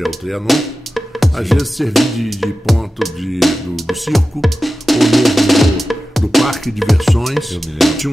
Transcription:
0.05 cross-stick
0.13 closed hi-hat
0.50 snare, closed hi-hat
0.86 closed hi-hat
0.96 cross-stick
1.15 cross-stick
1.22 kick, closed hi-hat
1.51 kick, cross-stick
1.60 closed hi-hat
1.96 snare, closed hi-hat
2.32 closed hi-hat
2.43 cross-stick
2.69 kick, closed hi-hat
3.01 cross-stick, closed hi-hat
3.42 snare, closed hi-hat
3.79 closed hi-hat
3.89 cross-stick
4.07 cross-stick
4.15 kick, closed hi-hat
4.44 kick, cross-stick
4.52 closed hi-hat
4.62 snare
4.81 closed hi-hat
4.88 snare, closed hi-hat
5.01 snare
5.13 snare
5.25 snare, closed hi-hat
5.37 snare
5.43 closed hi-hat
5.49 snare
5.55 snare
5.59 kick, snare
5.63 snare
5.80 closed hi-hat
5.90 cross-stick
6.16 kick, closed hi-hat
6.35 snare
6.53 closed hi-hat
6.63 closed hi-hat
6.82 cross-stick
6.89 kick, closed hi-hat
7.00 cross-stick
7.08 kick
7.26 closed hi-hat
7.37 cross-stick
7.63 closed hi-hat
7.81 snare

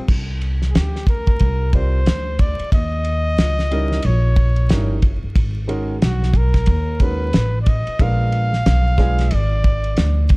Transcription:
0.08 C2, kick, crash
0.41 ride
0.62 snare
0.70 G#4
0.75 D2 G4, snare, hi-hat pedal, ride
0.96 snare
1.07 A#4, kick, ride
1.27 kick
1.39 C2, kick, ride
1.73 G3 C4 F4 A#4 C5 D5, kick, ride
2.06 D2, snare, hi-hat pedal, ride
2.39 D5, kick, ride
2.59 muted upright bass stroke, ride
2.72 D#2 D#5, kick, ride
3.05 ride
3.38 C#2, snare, hi-hat pedal, ride
3.59 snare
3.71 G3 C#4 D#4 E4 A#4, ride
3.92 snare
4.02 A#1 C#5, ride
4.36 kick, ride
4.56 ride
4.69 G1 G3 C#4 D#4 E4 A#4, snare, hi-hat pedal, ride
5.02 kick, ride
5.24 muted upright bass stroke
5.36 G#1, kick, ride
5.67 D#3 G#3 C#4 F#4 A#4, ride
6.02 B1 F#4, snare, hi-hat pedal, ride
6.23 snare
6.34 A#4, kick, ride
6.54 kick, snare, ride
6.66 D#2, kick, ride
7.00 D#3 G#3 C#4 F#4 A#4 B4, kick, ride
7.33 A1, snare, hi-hat pedal, ride
7.61 D5
7.66 D#5, kick, ride
7.87 muted upright bass stroke, ride
7.99 A#1 G#3 B3 D4 F4 A#4 F5, kick, ride
8.32 ride
8.53 snare
8.66 B1, snare, hi-hat pedal, ride
8.98 G#3 B3 D4 F4 G#4, kick, snare, ride
9.18 snare, ride
9.31 G#1 D5, ride
9.64 kick, ride
9.84 ride
9.97 D2, snare, hi-hat pedal, ride
10.29 kick, ride

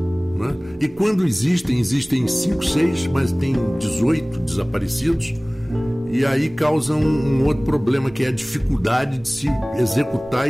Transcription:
Already playing: F2 F3 C4 D#4 F#4 A4
0.49 D#2
1.65 C#2
2.20 F3 C4 D#4
2.25 F#4 C5
2.51 D#2
2.63 F2 F3 C4 D#4
2.68 G4 A4
3.50 A#2 A#3 D4
3.54 A#1 G4 C5
5.12 A1
5.67 A#2 A#3 D4
5.73 G4 A4
6.98 A1 A2 A3 C#4
7.04 G4 A#4
7.45 G1
8.60 F1
9.47 G1 E5 A5
9.62 E4 C#5 G5
9.91 A#4 E5
10.06 G4 C#5
10.34 E4 A4

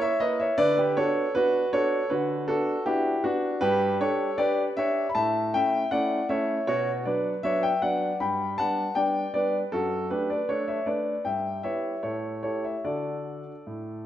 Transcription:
Already playing: E4
0.02 C#5 E5
0.20 A#3 E4 B4 D#5
0.40 C#5 E5
0.58 D3 B4 D5
0.77 G4 B4
0.97 B3 D4 F#4 A4 C#5
1.35 B3 D4 F#4 B4
1.73 B3 D4 F#4 A4 C#5
2.10 D3 F#4 B4
2.48 B3 D4 F#4 A4
2.86 B3 D4 E4 F#4 G4
3.24 B3 D4 F#4
3.61 G2 G4 B4
4.00 D4 G4 A4 C#5
4.38 D4 G4 B4 D5
4.77 D4 G4 C#5 E5
5.09 B5
5.15 A2 E5 A5
5.54 A3 C#4 E4 E5 G5
5.91 A3 C#4 E4 D5 F#5
6.29 A3 C#4 E4 C#5 E5
6.67 B2 F#4 C#5
7.05 F#3 B3 D4 B4 D5
7.43 F#3 B3 D4 C#5 E5
7.63 E5 G5
7.82 F#3 B3 D4 D5 F#5
8.20 G2 G5 B5
8.58 G3 B3 D4 F#5 A5
8.95 G3 B3 D4 D5 G5
9.34 G3 B3 D4 B4 D5
9.72 F#2 F#4 A4
10.10 A3 D4 G4 B4
10.30 B4 D5
10.49 A3 D4 A4 C#5
10.68 C#5 E5
10.86 A3 D4 B4 D5
11.25 G2 E5 G5
11.63 B3 E4 G4 C#5 E5
12.03 A2 A4 C#5
12.43 A3 E4 G4 A4 C#5
12.64 C#5 E5
12.84 D3 D4 F#4 A4 D5
13.67 A2

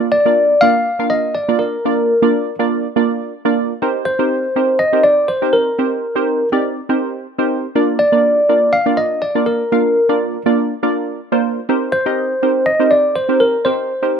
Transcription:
Already playing: A#3 D4 F4 A#4 D5
0.12 D5
0.25 A#3 D4 F4 A#4 D5
0.61 A#3 D4 F4 A#4 D5 F5
0.99 A#3 D4 F4 A#4 F5
1.10 D#5
1.35 D5
1.48 A#3 D4 F4 A#4 D5
1.59 A#4
1.85 A#3 D4 F4 A#4 D5
2.22 A#3 D4 F4 A#4 D5
2.59 A#3 D4 F4 A#4 D5
2.96 A#3 D4 F4 A#4 D5
3.45 A#3 D4 F4 A#4 D5
3.82 C4 D#4 G4 A#4 C5
4.05 C5
4.19 C4 D#4 G4 A#4 C5
4.56 C4 D#4 G4 A#4 C5
4.79 D#5
4.93 C4 D#4 G4 A#4 C5
5.04 D5
5.28 C5
5.42 C4 D#4 G4 A#4 C5
5.53 A#4
5.79 C4 D#4 G4 A#4 C5
6.15 C4 D#4 G4 A#4 C5
6.52 C4 D#4 G4 A#4 D5
6.89 C4 D#4 G4 A#4 C5
7.38 C4 D#4 G4 A#4 C5
7.75 A#3 D4 F4 A#4 D5
7.99 D5
8.12 A#3 D4 F4 A#4 D5
8.49 A#3 D4 F4 A#4 D5
8.73 F5
8.86 A#3 D4 F4 A#4 D5
8.97 D#5
9.22 D5
9.35 A#3 D4 F4 A#4 D5
9.46 A#4
9.72 A#3 D4 F4 A#4 F5
10.09 A#3 D4 F4 A#4 D5
10.46 A#3 D4 F4 A#4 D5
10.83 A#3 D4 F4 A#4 D5
11.32 A#3 D4 F4 A#4 C5
11.69 C4 D#4 G4 A#4 C5
11.92 C5
12.06 C4 D#4 G4 A#4 D#5
12.43 C4 D#4 G4 A#4 C5
12.66 D#5
12.80 C4 D#4 G4 A#4 C5
12.91 D5
13.16 C5
13.29 C4 D#4 G4 A#4 C5
13.40 A#4
13.65 C4 D#4 G4 A#4 C5
14.02 C4 D#4 G4 A#4 C5

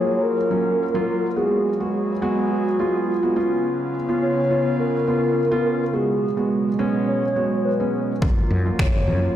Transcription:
Already playing: F#3 A#3 F4 G#4 C#5
0.23 A#4
0.50 F#3 A#3 C#4
0.94 F#3 A#3 F4
1.36 F#3 G#3 B3 F#4 G#4
1.80 G#3 B3 F#4
2.22 G#3 B3 F#4
2.51 F#4
2.79 G#3 B3 F4
3.08 F4
3.23 G#3 B3 F#4
3.36 C#3 B3 C#4 F4
4.09 B3 C#4 F4
4.22 C#5
4.50 B3 C#4 F4
4.79 A#4
5.08 B3 C#4 F4
5.51 B3 C#4 F4
5.93 B2 F#3 G#3 B3 F#4 G#4
6.37 G#3 B3 F#4
6.79 G#3 B3 C#4
7.08 C#5
7.36 G#3 B3 F#4
7.65 B4
7.80 G#3 B3 C#4
8.21 F#1 F#3 A#3 F4, kick
8.50 F#2
8.65 F#3 A#3 F4
8.79 F#1 C#5, finger snap, kick
9.07 F#2 F#3 A#3 F4

